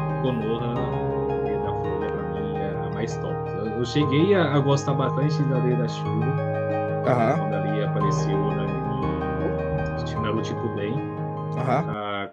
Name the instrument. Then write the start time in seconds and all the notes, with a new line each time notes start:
harp
Already playing: C2 D#5 G#5 C6
0.09 D#4 C5
0.26 D#5 G#5
0.41 D#5 G#5
0.58 C3
0.76 C#2 A#5
0.92 F5 G#5
1.10 A#4
1.29 F5 G#5
1.45 F5 G#5
1.64 G#2
1.84 D#2 A#5
2.01 D#5 G5
2.18 A#4
2.36 D#5 G5
2.55 D#4 D#5 G5
2.73 A#2
2.91 A#5
3.10 D#5 G5
3.29 A#4
3.46 D#5 G5
3.65 D#5 G5
3.84 A#2
4.01 G#2 C6
4.19 D#5 G#5
4.36 C5
4.52 D#5 G#5
4.70 D#4 D#5 G#5
4.87 D#3
5.04 C6
5.22 D#5 G#5
5.39 C5
5.55 D#5 G#5
5.71 D#5 G#5
5.88 D#3
6.05 G#2 C#6
6.21 D#5 G5
6.37 C#5
6.54 D#5 G5
6.69 D#4 D#5
6.73 G5
6.88 D#3
7.04 C#6
7.19 D#5 G5
7.35 C#5
7.52 D#5 G5
7.68 D#5 G5
7.85 D#3
8.00 C2 C6
8.18 D#5 G#5
8.33 D#4 C5
8.50 D#5 G#5
8.67 D#5 G#5
8.84 C3
9.02 D#2 C#6
9.20 D#5 G5
9.40 D#4 C#5
9.58 D#5 G5
9.78 D#5 G5
9.97 A#2
10.16 G#2 C6
10.37 D#5 G#5
10.57 C5
10.77 D#5 G#5
10.96 D#4 D#5 G#5
11.17 D#3
11.37 C6
11.57 D#5 G#5
11.77 C5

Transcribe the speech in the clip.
Konoha Aldeia da Folha, para mim, é a mais top. Eu, eu cheguei a, a, gostar bastante da Aldeia da Chuva, uhum. quando ali apareceu né, em, em Naruto Shippuden, uhum.